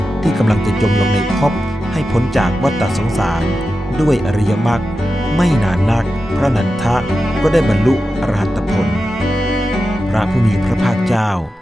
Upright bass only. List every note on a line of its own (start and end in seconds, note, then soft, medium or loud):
0.00 0.22 F#1 loud
0.24 0.48 A1 medium
0.50 1.52 F#1 loud
1.56 2.04 F#1 medium
2.09 2.33 F#1 loud
2.35 2.59 F#1 loud
2.61 2.85 E1 loud
2.88 3.63 F#1 loud
3.67 4.15 F#1 loud
4.19 4.43 F#1 loud
4.46 4.70 A1 medium
4.72 4.96 E1 medium
4.98 5.73 F#1 loud
5.77 6.26 F#1 loud
6.30 6.54 F#1 loud
6.56 6.80 A1 loud
6.83 7.07 E1 loud
7.09 7.84 F#1 loud
7.88 8.37 F#1 loud
8.41 8.65 F#1 loud
8.67 8.91 A1 loud
8.93 9.18 E1 medium
9.20 9.95 F#1 loud
9.99 10.48 F#1 medium
10.52 10.76 F#1 loud
10.78 11.03 A1 medium
11.05 11.15 E1 medium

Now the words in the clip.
ที่กำลังจะจมลงในภพให้พ้นจากวัฏสงสารด้วยอริยมรรคไม่นานนัก พระนันทะก็ได้บรรลุอรหัตผลพระผู้มีพระภาคเจ้า